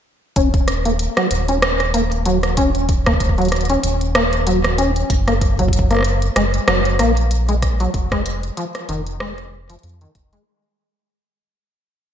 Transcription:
0.36 analog synth bass D#1, acid bass C#4, kick, closed hi-hat
0.54 kick, closed hi-hat
0.68 cross-stick, closed hi-hat
0.85 acid bass A#3, closed hi-hat
0.99 closed hi-hat
1.17 acid bass F#3, cross-stick, closed hi-hat
1.31 analog synth bass D#1, closed hi-hat
1.48 acid bass C#4, closed hi-hat
1.62 cross-stick, closed hi-hat
1.80 cross-stick, closed hi-hat
1.94 acid bass A#3, closed hi-hat
2.12 closed hi-hat
2.26 acid bass F#3, closed hi-hat
2.43 cross-stick, closed hi-hat
2.57 acid bass C#4, kick, closed hi-hat
2.75 closed hi-hat
2.89 kick, closed hi-hat
3.06 acid bass A#3, kick, cross-stick, closed hi-hat
3.13 kick
3.20 kick, closed hi-hat
3.29 kick
3.38 acid bass F#3, closed hi-hat
3.42 closed hi-hat
3.45 closed hi-hat
3.49 cross-stick, closed hi-hat
3.52 closed hi-hat
3.56 closed hi-hat
3.61 closed hi-hat
3.65 closed hi-hat
3.70 acid bass C#4, closed hi-hat
3.83 analog synth bass D#1, closed hi-hat
4.01 closed hi-hat
4.15 acid bass A#3, cross-stick, closed hi-hat
4.33 closed hi-hat
4.47 acid bass F#3, closed hi-hat
4.64 cross-stick, closed hi-hat
4.78 acid bass C#4, closed hi-hat
4.96 closed hi-hat
5.10 analog synth bass F#1, kick, closed hi-hat
5.28 acid bass A#3, cross-stick, closed hi-hat
5.41 kick, closed hi-hat
5.59 acid bass F#3, kick, closed hi-hat
5.68 kick
5.73 closed hi-hat
5.79 kick
5.91 acid bass A#3, cross-stick, closed hi-hat
5.93 cross-stick
5.95 cross-stick
5.97 cross-stick
5.99 cross-stick
6.01 cross-stick
6.03 cross-stick, closed hi-hat
6.22 closed hi-hat
6.36 analog synth bass F#1, acid bass G#3, cross-stick, closed hi-hat
6.54 closed hi-hat
6.68 analog synth bass F#1, acid bass F#3, cross-stick, closed hi-hat
6.85 closed hi-hat
6.99 analog synth bass A#1, acid bass A#3, cross-stick, closed hi-hat
7.17 closed hi-hat
7.31 closed hi-hat
7.49 acid bass G#3, closed hi-hat
7.62 kick, cross-stick, closed hi-hat
7.80 acid bass F#3, closed hi-hat
7.94 analog synth bass F1, kick, closed hi-hat
8.12 acid bass G#3, kick, cross-stick, closed hi-hat
8.26 closed hi-hat
8.43 closed hi-hat
8.57 acid bass F3, closed hi-hat
8.75 cross-stick, closed hi-hat
8.89 analog synth bass F1, acid bass D#3, closed hi-hat
9.07 closed hi-hat
9.20 acid bass G#3, cross-stick
9.38 cross-stick, closed hi-hat
9.70 acid bass F3, closed hi-hat
9.79 closed hi-hat
9.83 analog synth bass F2, closed hi-hat
9.89 closed hi-hat
10.01 acid bass D#3, closed hi-hat
10.15 analog synth bass F1, kick, closed hi-hat
10.33 acid bass G#3, closed hi-hat

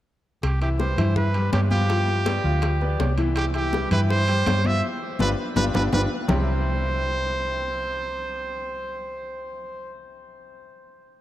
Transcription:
0.43 fingered electric bass C2, trumpet G4, high bongo, high conga, high timbale
0.61 grand piano E3 E4 E5, trumpet G4, high bongo, high conga, high timbale
0.79 grand piano G3 G4 B4, trumpet C5, high bongo, high conga, low timbale
0.97 fingered electric bass G2, grand piano E3 E4 E5, high bongo, high conga, low conga, high timbale
1.16 trumpet B4, high bongo, high conga, low conga
1.34 grand piano G3 G4 B4, high bongo, high conga, high timbale
1.53 fingered electric bass G2, trumpet G4, high bongo, low bongo, high conga, high timbale, low timbale
1.71 grand piano F3 F4 F5, trumpet G4, high conga
1.89 grand piano F3 F4 F5, high bongo, high conga, high timbale
2.08 high bongo, high conga
2.26 grand piano B3 B4 D5, high bongo, high conga, high timbale, low timbale
2.44 fingered electric bass D2, grand piano F3 F4 F5, high conga
2.62 high bongo, high conga, high timbale
2.81 grand piano B3 B4 D5, high bongo, high conga
3.00 fingered electric bass C2, high bongo, low bongo, high conga, high timbale, low timbale
3.18 grand piano E3 E4 E5, high bongo, high conga, high timbale
3.36 trumpet G4, high bongo, high conga, high timbale
3.54 grand piano E3 E4 E5, trumpet G4, high bongo, high conga, high timbale
3.73 grand piano G3 G4 B4, high bongo, high conga, low timbale
3.91 fingered electric bass G2, grand piano E3 E4 E5, trumpet B4, high bongo, high conga, low conga, high timbale
4.10 trumpet C5, high bongo, high conga
4.28 grand piano G3 G4 C5, high bongo, high conga, high timbale
4.46 fingered electric bass G2, high bongo, low bongo, high conga, high timbale, low timbale
4.64 grand piano F3 F4 F5, trumpet E5, high conga
5.19 fingered electric bass G1, grand piano D4 F4 G4, trumpet B4, low bongo, high conga, high timbale
5.56 fingered electric bass G1, grand piano D4 F4 G4, trumpet B4, low bongo, high conga, high timbale
5.74 fingered electric bass G1, grand piano D4 F4 G4, trumpet B4, low bongo, high conga, high timbale
5.92 fingered electric bass G1, grand piano D4 F4 G4, trumpet B4, low bongo, high conga, high timbale
6.28 fingered electric bass C2, grand piano C3 G3 C4 E4 G4, trumpet C5, low bongo, low conga, low timbale

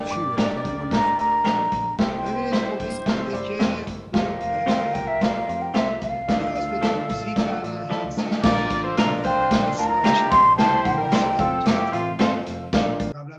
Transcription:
Already playing: grand piano G2 D4 G4 A#4 D5, saxophone section G4 A#4 D5, flute G5
0.11 fingered electric bass G1, flute D6, closed hi-hat
0.37 clean electric guitar A#3 D4 G4 A#4, grand piano D4 G4 A#4 D5, snare, closed hi-hat
0.65 fingered electric bass D2, kick, closed hi-hat
0.91 fingered electric bass G2, grand piano D4 G4 A#4 D5, flute A#5, kick, snare, closed hi-hat
1.18 fingered electric bass D2, grand piano D4 G4 A#4 E5, flute A#5, closed hi-hat
1.44 fingered electric bass A#1, clean electric guitar A#3 D4 G4 A#4, grand piano D4 G4 A#4 D5, snare, closed hi-hat
1.72 fingered electric bass A#1, kick, closed hi-hat
1.98 fingered electric bass C2, grand piano C3 E4 G4 C5 E5, saxophone section E4 G4 C5, flute G5, kick, snare, closed hi-hat
2.25 fingered electric bass C2, closed hi-hat
2.52 clean electric guitar C4 E4 G4 C5, grand piano E4 G4 C5 E5, snare, closed hi-hat
2.79 fingered electric bass G2, kick, closed hi-hat
3.06 fingered electric bass C3, grand piano E4 G4 C5 E5, kick, snare, closed hi-hat
3.32 fingered electric bass G1, grand piano E4 G4 C5 D5, closed hi-hat
3.59 fingered electric bass E1, clean electric guitar C4 E4 G4 C5, grand piano E4 G4 C5 E5, snare, closed hi-hat
3.87 fingered electric bass G1, kick, closed hi-hat
4.13 fingered electric bass F1, grand piano F4 G4 C5 F5, saxophone section F4 G4 A#4, kick, snare, closed hi-hat
4.40 fingered electric bass F1, flute F5, closed hi-hat
4.66 clean electric guitar C4 F4 G4 C5, grand piano F4 G4 C5 E5, snare, closed hi-hat
4.94 fingered electric bass C2, flute G5, kick, closed hi-hat
5.07 flute E5
5.21 grand piano F4 G4 C5 D5, flute F5, kick, snare, closed hi-hat
5.48 fingered electric bass F2, grand piano F4 G4 C5 F5, closed hi-hat
5.62 flute G5
5.74 fingered electric bass C2, clean electric guitar C4 F4 G4 C5, grand piano F4 G4 C5 E5, flute E5, snare, closed hi-hat
6.01 fingered electric bass C2, flute F5, kick, closed hi-hat
6.28 fingered electric bass D2, grand piano D3 F4 A4 D5 F5, saxophone section A3 F4 A4, kick, snare, closed hi-hat
6.55 fingered electric bass D2, closed hi-hat
6.82 clean electric guitar F3 A3 E4 A4, grand piano F4 A4 D5 F5, snare, closed hi-hat
7.09 fingered electric bass A2, kick, closed hi-hat
7.36 fingered electric bass D3, grand piano F4 A4 D5 E5, kick, snare, closed hi-hat
7.62 fingered electric bass A1, grand piano F4 A4 D5 E5, closed hi-hat
7.90 clean electric guitar F3 A3 E4 A4, grand piano E4 A4 D5 E5 F5, muted fingered electric bass stroke, snare
7.97 grand piano F4
8.04 fingered electric bass D2
8.17 fingered electric bass D3, grand piano A5, snare
8.31 snare
8.43 fingered electric bass A#1, grand piano A#2 D4 F4 A#4 D5 F5, saxophone section F4 A#4 D5, kick, snare, crash
8.70 fingered electric bass A1, kick, closed hi-hat
8.84 saxophone section F4 A4 C5
8.97 fingered electric bass A#1, clean electric guitar A#3 D4 F4 A#4, saxophone section D4 F4 A#4, grand piano D4 F4 A#4 D5 E5, snare, closed hi-hat
9.23 saxophone section D4 F4 C5, flute G5, kick, closed hi-hat
9.37 fingered electric bass C2
9.51 fingered electric bass A#1, grand piano D4 F4 A#4 D5 F5, kick, snare, closed hi-hat
9.77 fingered electric bass D2, saxophone section D4 F4 A#4, flute A#5, closed hi-hat
10.04 clean electric guitar A#3 D4 F4 A#4, saxophone section D4 E4 G4, grand piano D4 F4 A#4 D5 E5, snare, closed hi-hat
10.31 fingered electric bass C2, grand piano C3 E4 G4 C5 D5 E5, flute C6, kick, snare, closed hi-hat
10.46 fingered electric bass A#1
10.57 fingered electric bass C2, saxophone section E4 G4 C5, flute A5, snare, closed hi-hat
10.84 fingered electric bass A#1, flute G5, kick, closed hi-hat
10.98 saxophone section E4 G4 A#4
11.12 fingered electric bass C2, clean electric guitar G3 D4 E4 C5, grand piano E4 G4 C5 D5 G5, snare, closed hi-hat
11.39 fingered electric bass F1, saxophone section C4 F4 A4, grand piano C4 F4 A4 C5 F5, kick, closed hi-hat
11.65 fingered electric bass F1, saxophone section C4 E4 G4, snare, closed hi-hat
11.92 fingered electric bass A1, saxophone section A3 C4 F4, closed hi-hat
12.19 fingered electric bass G1, clean electric guitar C4 F4 A4 C5, grand piano C4 F4 A4 C5 F5, snare, closed hi-hat
12.46 fingered electric bass F1, closed hi-hat
12.73 fingered electric bass A#1, grand piano A#2 D4 F4 A#4 D5 F5, kick, snare, closed hi-hat
13.00 fingered electric bass A1, kick, closed hi-hat

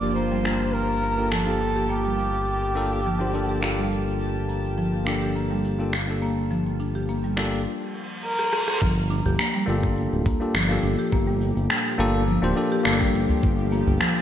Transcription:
Already playing: analog synth bass G1, synth drone F3 A#3 G4, tine electric piano A#3 D4 F4 G4 A5, synth texture F4 A5, kamancheh D5
0.02 marimba G4, cabasa
0.16 marimba A#3, kamancheh C5, cabasa
0.32 marimba G3, cabasa
0.43 tine electric piano A#3 D4 F4 G4 A#4, finger snap, cabasa
0.61 cabasa
0.73 kamancheh A#4, cabasa
0.90 cabasa
1.03 marimba A#3, cabasa
1.17 tine electric piano A#3 D4 F4 G4 A4, cabasa
1.31 marimba F3, kamancheh A4, finger snap, cabasa
1.45 tine electric piano A#3 D4 F4 G4 A4, cabasa
1.60 marimba D4, cabasa
1.76 marimba G4, cabasa
1.89 marimba A#3, kamancheh G4, cabasa
2.05 marimba G3, cabasa
2.18 cabasa
2.34 cabasa
2.47 cabasa
2.63 cabasa
2.75 tine electric piano A#3 D4 F4 G4 A4, marimba A#3, cabasa
2.91 cabasa
3.05 marimba F3, cabasa
3.19 tine electric piano A#3 D4 F4 G4 C5, cabasa
3.33 tine electric piano A#3 D4 F4 G4 A4, marimba D4, cabasa
3.49 marimba G4, cabasa
3.61 tine electric piano A#3 D4 F4 G4, marimba A#3, finger snap, cabasa
3.65 tine electric piano A4
3.78 marimba G3, cabasa
3.92 cabasa
4.07 cabasa
4.20 cabasa
4.36 cabasa
4.49 marimba A#3, cabasa
4.64 cabasa
4.78 marimba F3, cabasa
4.93 cabasa
5.05 tine electric piano A#3 D4 F4 G4, marimba D4, finger snap, cabasa
5.09 tine electric piano A4
5.22 marimba G4, cabasa
5.35 marimba A#3, cabasa
5.51 marimba G3, cabasa
5.65 cabasa
5.79 tine electric piano A#3 D4 F4 G4 A4, cabasa
5.93 finger snap, cabasa
6.07 tine electric piano A#3 D4 F4 G4, cabasa
6.11 tine electric piano A4
6.22 marimba A#3, cabasa
6.37 cabasa
6.51 marimba F3, cabasa
6.66 cabasa
6.80 marimba D4, cabasa
6.95 marimba G4, cabasa
7.08 marimba A#3, cabasa
7.24 marimba G3, cabasa
7.37 tine electric piano A#3 D4 F4 G4 A4, finger snap, cabasa
7.53 cabasa
7.66 reverse cymbal
8.24 kamancheh A#4
8.39 cross-stick
8.53 cross-stick
8.68 cross-stick
8.81 analog synth bass G1, synth drone A#2 F3 G4, marimba F3, kick, cabasa
8.97 cabasa
9.10 marimba D4, cabasa
9.25 analog synth bass G1, marimba G4, udu, cabasa
9.39 marimba A#3, finger snap, cabasa
9.55 marimba G3, cabasa
9.66 analog synth bass G1, tine electric piano A#3 D4 F4 G4 A4, cabasa
9.83 kick, cabasa
9.97 cabasa
10.12 analog synth bass D1, cabasa
10.25 marimba A#3, kick, udu, cabasa
10.40 tine electric piano A#3 D4 F4 G4 A4, cabasa
10.54 analog synth bass G1, marimba F3, finger snap, cabasa
10.68 tine electric piano A#3 D4 F4 G4 A4, cabasa
10.83 analog synth bass G1, marimba D4, cabasa
10.99 marimba G4, cabasa
11.12 analog synth bass G1, marimba A#3, kick, cabasa
11.27 marimba G3, cabasa
11.41 cabasa
11.56 analog synth bass G1, cabasa
11.70 finger snap, cabasa
11.86 cabasa
11.98 analog synth bass G1, tine electric piano A#3 D4 F4 G4 A4, marimba A#3, cabasa
12.14 cabasa
12.28 marimba F3, cabasa
12.42 analog synth bass D1, tine electric piano A#3 D4 F4 G4 C5, cabasa
12.55 tine electric piano A#3 D4 F4 G4 A4, marimba D4, cabasa
12.72 marimba G4, cabasa
12.83 analog synth bass G1, tine electric piano A#3 D4 F4 G4, marimba A#3, finger snap, cabasa
12.88 tine electric piano A4
13.01 marimba G3, kick, cabasa
13.14 analog synth bass G1, cabasa
13.29 udu, cabasa
13.43 analog synth bass G1, kick, cabasa
13.59 cabasa
13.72 marimba A#3, cabasa
13.87 analog synth bass G1, udu, cabasa
14.01 marimba F3, finger snap, cabasa
14.16 cabasa

